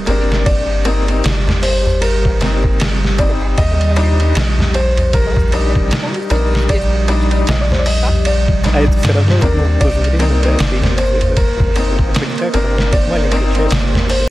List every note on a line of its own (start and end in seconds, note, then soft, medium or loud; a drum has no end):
0.00 9.83 G3 medium
0.00 9.83 G4 medium
0.00 sub drop medium
0.06 1.21 G1 medium
0.06 0.81 A#3 medium
0.06 0.82 C4 medium
0.06 0.83 D4 medium
0.06 0.43 A#4 medium
0.06 ride medium
0.06 darbuka tek medium
0.30 snare soft
0.30 darbuka tek medium
0.46 1.59 D5 loud
0.46 kick loud
0.46 ride medium
0.46 darbuka tek soft
0.85 1.02 A#3 medium
0.85 1.03 C4 medium
0.85 1.04 D#4 loud
0.85 ride medium
0.85 darbuka tek loud
1.08 1.20 A#3 medium
1.08 1.21 C4 medium
1.08 1.22 D#4 loud
1.08 ride soft
1.08 darbuka tek medium
1.24 2.38 G1 medium
1.24 snare loud
1.24 ride medium
1.24 darbuka tek soft
1.47 snare soft
1.47 darbuka dum medium
1.62 2.03 C5 medium
1.62 open hi-hat medium
1.62 darbuka tek loud
1.85 darbuka tek medium
1.85 darbuka dum medium
2.01 2.75 A#4 medium
2.01 ride medium
2.01 darbuka tek soft
2.25 kick medium
2.41 3.55 G1 loud
2.41 3.15 A#3 medium
2.41 3.16 C4 medium
2.41 3.17 D#4 medium
2.41 snare soft
2.41 ride medium
2.41 darbuka tek loud
2.63 kick loud
2.63 darbuka tek medium
2.79 snare loud
2.79 ride medium
2.79 darbuka tek soft
3.05 snare soft
3.18 3.93 G3 medium
3.18 3.94 C4 medium
3.18 3.94 D#4 medium
3.18 3.28 D5 loud
3.18 kick loud
3.18 ride medium
3.18 darbuka tek loud
3.41 darbuka tek medium
3.58 4.33 D#2 loud
3.58 4.78 D#5 loud
3.58 kick loud
3.58 ride medium
3.58 darbuka tek soft
3.81 ride soft
3.96 4.14 G3 loud
3.96 4.15 D4 loud
3.96 4.15 D#4 loud
3.96 ride medium
3.96 darbuka tek loud
4.19 4.32 G3 loud
4.19 4.33 D4 medium
4.19 4.33 D#4 loud
4.19 ride soft
4.19 darbuka tek medium
4.35 5.88 A#1 medium
4.35 snare loud
4.35 ride medium
4.35 darbuka tek soft
4.58 snare soft
4.58 darbuka dum medium
4.74 5.15 C5 loud
4.74 ride medium
4.74 darbuka tek loud
4.97 ride soft
4.97 darbuka tek medium
4.97 darbuka dum medium
5.13 6.26 A#4 medium
5.13 kick loud
5.13 ride medium
5.13 darbuka tek soft
5.36 kick medium
5.36 darbuka dum medium
5.52 6.27 G3 medium
5.52 6.27 D4 medium
5.52 6.28 D#4 medium
5.52 ride medium
5.52 darbuka tek loud
5.75 kick loud
5.75 darbuka tek medium
5.91 snare loud
5.91 ride medium
5.91 darbuka tek soft
6.14 ride soft
6.30 7.44 A#1 medium
6.30 7.04 G3 medium
6.30 7.05 D4 medium
6.30 7.06 D#4 medium
6.30 6.71 A#4 medium
6.30 ride medium
6.30 darbuka tek loud
6.54 snare soft
6.54 darbuka tek medium
6.69 7.46 D5 loud
6.69 kick loud
6.69 ride medium
6.69 darbuka tek soft
7.08 7.26 G3 medium
7.08 7.27 D4 medium
7.08 7.27 D#4 loud
7.08 ride medium
7.08 darbuka tek loud
7.31 7.43 G3 medium
7.31 7.44 D4 medium
7.31 7.45 D#4 loud
7.31 ride soft
7.31 darbuka tek medium
7.47 8.61 A#1 medium
7.47 7.61 D#5 medium
7.47 snare loud
7.47 ride medium
7.61 7.71 D5 medium
7.70 7.79 C5 medium
7.70 snare soft
7.70 darbuka dum medium
7.79 7.86 D5 medium
7.86 8.23 D#5 loud
7.86 open hi-hat medium
7.86 darbuka tek loud
8.09 darbuka tek medium
8.09 darbuka dum medium
8.25 9.00 D5 medium
8.25 ride medium
8.25 darbuka tek soft
8.48 kick medium
8.64 9.00 A#1 loud
8.64 9.38 G3 medium
8.64 9.39 D4 medium
8.64 9.40 D#4 medium
8.64 snare soft
8.64 ride medium
8.64 darbuka tek medium
8.87 kick loud
8.87 darbuka tek soft
9.03 9.38 G2 loud
9.03 snare loud
9.03 ride medium
9.03 darbuka tek soft
9.28 snare soft
9.41 9.77 D#2 medium
9.41 10.16 A#3 medium
9.41 10.17 C4 medium
9.41 10.17 D4 medium
9.41 9.51 A#4 medium
9.41 kick medium
9.41 ride medium
9.41 darbuka tek medium
9.65 darbuka tek soft
9.81 10.56 C2 loud
9.81 14.28 A#3 medium
9.81 14.28 A#4 medium
9.81 14.28 C5 medium
9.81 10.94 D5 loud
9.81 kick loud
9.81 ride medium
9.81 darbuka tek soft
10.04 ride soft
10.19 10.37 A#3 loud
10.19 10.38 C4 medium
10.19 10.39 D#4 loud
10.19 ride medium
10.19 darbuka tek medium
10.42 10.55 A#3 loud
10.42 10.55 C4 medium
10.42 10.56 D#4 loud
10.42 ride soft
10.42 darbuka tek soft
10.58 12.12 G1 medium
10.58 snare loud
10.58 ride medium
10.58 darbuka tek soft
10.82 snare soft
10.82 darbuka dum medium
10.97 11.38 C5 medium
10.97 ride medium
10.97 darbuka tek loud
11.21 ride soft
11.21 darbuka tek soft
11.21 darbuka dum medium
11.37 12.11 A#4 medium
11.37 kick loud
11.37 ride medium
11.37 darbuka tek soft
11.60 kick loud
11.60 darbuka dum medium
11.76 12.50 A#3 medium
11.76 12.51 C4 medium
11.76 12.51 D#4 medium
11.76 ride medium
11.76 darbuka tek loud
11.99 kick medium
11.99 darbuka tek soft
12.14 snare loud
12.14 ride medium
12.14 darbuka tek soft
12.38 ride soft
12.53 13.68 G1 medium
12.53 13.28 A#3 medium
12.53 13.28 C4 medium
12.53 13.29 D4 medium
12.53 12.90 A#4 medium
12.53 ride medium
12.53 darbuka tek medium
12.77 snare soft
12.77 darbuka tek soft
12.93 14.13 D5 loud
12.93 kick loud
12.93 ride medium
12.93 darbuka tek soft
13.32 13.49 A#3 loud
13.32 13.50 C4 medium
13.32 13.51 D#4 loud
13.32 ride medium
13.32 darbuka tek medium
13.54 13.67 A#3 medium
13.54 13.67 C4 medium
13.54 13.68 D#4 loud
13.54 ride soft
13.54 darbuka tek soft
13.70 14.28 G1 medium
13.70 snare loud
13.70 ride medium
13.70 darbuka tek soft
13.94 snare soft
13.94 darbuka dum medium
14.09 14.28 C5 loud
14.09 open hi-hat medium
14.09 darbuka tek medium